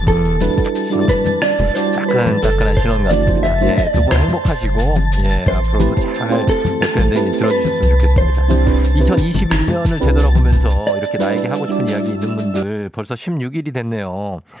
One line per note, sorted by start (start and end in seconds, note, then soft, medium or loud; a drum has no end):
0.00 10.88 A5 medium
0.00 10.88 A6 medium
0.07 0.49 E1 loud
0.07 1.09 A4 medium
0.07 kick loud
0.07 shaker soft
0.24 shaker soft
0.40 0.53 G3 medium
0.40 0.54 D4 medium
0.40 0.54 E4 medium
0.40 0.54 F#4 medium
0.40 0.54 B4 medium
0.40 high conga medium
0.40 shaker medium
0.57 0.87 G3 medium
0.57 0.87 D4 medium
0.57 0.87 E4 medium
0.57 0.88 F#4 medium
0.57 0.88 B4 medium
0.57 kick medium
0.57 shaker soft
0.75 shaker soft
0.90 1.71 G3 medium
0.90 1.71 D4 medium
0.90 1.72 E4 medium
0.90 1.72 F#4 medium
0.90 1.72 D5 medium
0.90 shaker soft
1.08 1.42 B4 medium
1.08 kick loud
1.08 shaker medium
1.25 high conga medium
1.25 low conga medium
1.25 shaker soft
1.42 1.75 D5 loud
1.42 cross-stick medium
1.42 shaker soft
1.58 1.70 E1 loud
1.58 low conga medium
1.58 shaker soft
1.75 2.41 G3 medium
1.75 2.41 D4 medium
1.75 2.41 E4 medium
1.75 2.42 F#4 medium
1.75 2.08 C5 medium
1.75 2.42 D5 medium
1.75 shaker medium
1.93 shaker soft
2.09 2.44 B4 medium
2.09 shaker soft
2.26 high conga medium
2.26 shaker soft
2.43 3.69 F#1 medium
2.43 2.78 A4 medium
2.43 shaker medium
2.60 shaker soft
2.77 3.09 C5 loud
2.77 kick loud
2.77 shaker soft
2.93 shaker soft
3.10 3.24 A3 medium
3.10 3.24 D4 medium
3.10 3.24 E4 medium
3.10 3.24 F#4 medium
3.10 3.43 D5 medium
3.10 3.25 D5 medium
3.10 high conga medium
3.10 shaker medium
3.27 3.45 A3 medium
3.27 3.45 D4 medium
3.27 3.45 E4 medium
3.27 3.45 F#4 medium
3.27 3.45 C5 medium
3.27 kick medium
3.27 shaker soft
3.43 3.75 E5 loud
3.43 shaker soft
3.61 3.78 A3 medium
3.61 3.79 D4 medium
3.61 3.79 E4 medium
3.61 3.79 F#4 medium
3.61 3.79 C5 medium
3.61 shaker soft
3.77 4.12 D5 medium
3.77 kick loud
3.77 shaker medium
3.94 4.06 D2 medium
3.94 high conga medium
3.94 low conga medium
3.94 shaker soft
4.11 4.23 D2 medium
4.11 4.75 C5 loud
4.11 cross-stick medium
4.11 shaker soft
4.28 low conga medium
4.28 shaker soft
4.45 kick loud
4.45 shaker medium
4.62 5.38 F#1 loud
4.62 shaker soft
4.79 shaker soft
4.96 high conga medium
4.96 shaker soft
5.12 shaker medium
5.29 shaker soft
5.46 5.88 A1 loud
5.46 6.49 C5 loud
5.46 kick loud
5.46 shaker soft
5.63 shaker soft
5.79 5.93 A3 medium
5.79 5.93 C4 medium
5.79 5.93 E4 medium
5.79 5.93 G4 medium
5.79 5.93 B4 medium
5.79 high conga medium
5.79 shaker medium
5.96 6.27 A3 medium
5.96 6.26 C4 medium
5.96 6.27 E4 medium
5.96 6.27 G4 medium
5.96 6.27 B4 medium
5.96 kick medium
5.96 shaker soft
6.14 shaker soft
6.29 7.10 A3 medium
6.29 7.11 C4 medium
6.29 7.11 E4 medium
6.29 7.11 G4 medium
6.29 7.12 C5 loud
6.29 shaker soft
6.47 7.43 A4 medium
6.47 kick loud
6.47 shaker medium
6.65 high conga medium
6.65 low conga medium
6.65 shaker soft
6.82 cross-stick medium
6.82 shaker soft
6.98 7.10 A1 loud
6.98 low conga medium
6.98 shaker soft
7.14 7.80 A3 medium
7.14 7.80 C4 medium
7.14 7.80 E4 medium
7.14 7.81 G4 medium
7.14 7.81 B4 medium
7.14 shaker medium
7.33 shaker soft
7.43 7.50 C5 medium
7.49 8.13 B4 medium
7.49 shaker soft
7.65 high conga medium
7.65 shaker soft
7.82 9.09 C2 loud
7.82 shaker medium
7.99 shaker soft
8.16 10.49 C5 loud
8.16 kick loud
8.16 shaker soft
8.34 shaker soft
8.48 8.62 C4 medium
8.48 8.63 D4 medium
8.48 8.63 E4 medium
8.48 8.63 G4 medium
8.48 8.63 C5 medium
8.48 high conga medium
8.48 shaker medium
8.65 8.83 C4 medium
8.65 8.84 D4 medium
8.65 8.84 E4 medium
8.65 8.84 G4 medium
8.65 8.84 B4 medium
8.65 kick medium
8.65 shaker soft
8.84 shaker soft
9.00 9.17 C4 medium
9.00 9.17 D4 medium
9.00 9.18 E4 medium
9.00 9.18 G4 medium
9.00 9.18 B4 medium
9.00 shaker soft
9.18 kick loud
9.18 shaker medium
9.34 9.46 G1 medium
9.34 high conga medium
9.34 low conga medium
9.34 shaker soft
9.51 9.63 G1 medium
9.51 cross-stick medium
9.51 shaker soft
9.68 low conga medium
9.68 shaker soft
9.85 kick loud
9.85 shaker medium
10.00 10.78 C2 loud
10.00 10.18 C4 medium
10.00 10.18 D4 medium
10.00 10.18 E4 medium
10.00 10.19 G4 medium
10.00 10.19 B4 medium
10.00 shaker soft
10.19 shaker soft
10.35 high conga medium
10.35 shaker soft
10.52 kick medium
10.52 shaker medium
10.70 shaker soft
10.85 12.17 D5 medium
10.85 12.63 E5 medium
10.85 12.63 E6 medium
10.85 shaker soft
11.04 shaker soft
11.19 11.32 G3 medium
11.19 11.32 D4 medium
11.19 11.32 E4 medium
11.19 11.33 F#4 medium
11.19 11.33 B4 medium
11.19 shaker medium
11.35 11.65 G3 medium
11.35 11.65 D4 medium
11.35 11.66 E4 medium
11.35 11.66 F#4 medium
11.35 11.66 B4 medium
11.35 shaker soft
11.54 shaker soft
11.68 12.49 G3 medium
11.68 12.50 D4 medium
11.68 12.50 E4 medium
11.68 12.50 F#4 medium
11.68 12.51 D5 medium
11.68 shaker soft
11.88 shaker medium
12.05 shaker soft
12.22 shaker soft
12.38 shaker soft
12.54 12.63 G3 medium
12.54 12.63 D4 medium
12.54 12.63 E4 medium
12.54 12.63 F#4 medium
12.54 12.63 D5 medium
12.54 shaker medium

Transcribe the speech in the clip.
음, 신혼이네. 따끈따끈한 신혼 같습니다. 예, 두 분 행복하시고, 예, 앞으로도 잘 FM댕진 들어주셨으면 좋겠습니다. 2021년을 되돌아보면서 이렇게 나에게 하고 싶은 이야기 있는 분들 벌써 16일이 됐네요.